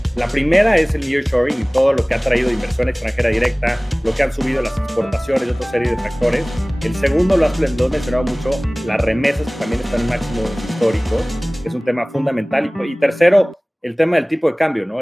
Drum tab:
HH |x-x-x-x-x-x-x-x-|x-x-x-x-xxx-x-x-|x-x-x-x-x-x-x-x-|x-x-x-x-xxxxx-xx|
SD |-o--o-------o---|-o-ooo-----o--o-|-o--o-------o---|-o-ooo------oo--|
BD |o------o--o--o--|o-----oo--o-----|o------o--o--o--|o-----oo--o-----|

HH |x-x-x-x-x-x-x-xx|xxxxx-xxxxxx-xxx|----------------|
SD |-o--o-------o-oo|ooooooooooooo---|----------------|
BD |o------o--o--o--|----------------|----------------|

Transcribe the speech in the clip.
La primera es el nearshoring y todo lo que ha traído inversión extranjera directa, lo que han subido las exportaciones y otra serie de factores. El segundo, lo has, lo has mencionado mucho, las remesas que también están en máximos históricos, que es un tema fundamental. Y, y tercero, el tema del tipo de cambio, ¿no?